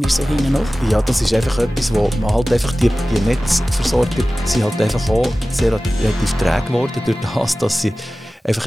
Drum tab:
CC |----------------|----------------|----------------|----------------|
HH |x-x-xxx-x-xxx-xx|x-x-xxx-x-xxx-xx|x-x-xxx-x-xxx-xx|x-x-xxx-x-xxx-xx|
SD |-o--o--o----oo-o|-o--o--oo---o-o-|-o--o--o----oo-o|-o--o--oo---o-o-|
BD |o---------o--o--|o---------o--o--|o---------o--o--|o---------o--o--|

CC |---x------------|----------------|
HH |----------------|----------------|
SD |o---------------|----------------|
BD |o--o------------|----------------|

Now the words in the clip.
wir so hinten noch? Ja, das ist einfach etwas, wo man halt einfach, die, die Netzversorger sind halt einfach auch sehr relativ träge geworden durch das, dass sie einfach